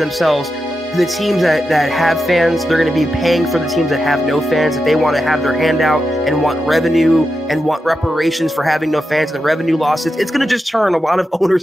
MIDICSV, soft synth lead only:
0, 0, Header, 1, 2, 480
1, 0, Start_track
1, 0, Key_signature, 4, "major"
1, 0, Tempo, 769231
1, 444, Time_signature, 3, 2, 24, 8
1, 6560, End_track
2, 0, Start_track
2, 0, Title_t, "Soft synth lead"
2, 0, Program_c, 0, 80
2, 0, Note_on_c, 0, 71, 90
2, 443, Note_on_c, 0, 75, 104
2, 452, Note_off_c, 0, 71, 0
2, 1404, Note_on_c, 0, 71, 103
2, 1413, Note_off_c, 0, 75, 0
2, 1883, Note_on_c, 0, 75, 91
2, 1892, Note_off_c, 0, 71, 0
2, 2602, Note_off_c, 0, 75, 0
2, 2605, Note_on_c, 0, 75, 93
2, 2828, Note_off_c, 0, 75, 0
2, 2837, Note_on_c, 0, 73, 100
2, 3083, Note_on_c, 0, 71, 89
2, 3092, Note_off_c, 0, 73, 0
2, 4523, Note_off_c, 0, 71, 0
2, 4996, Note_on_c, 0, 71, 84
2, 5242, Note_on_c, 0, 73, 92
2, 5252, Note_off_c, 0, 71, 0
2, 5473, Note_on_c, 0, 75, 94
2, 5482, Note_off_c, 0, 73, 0
2, 5721, Note_on_c, 0, 73, 94
2, 5731, Note_off_c, 0, 75, 0
2, 6197, Note_on_c, 0, 71, 74
2, 6207, Note_off_c, 0, 73, 0
2, 6560, Note_off_c, 0, 71, 0
2, 6560, End_track
0, 0, End_of_file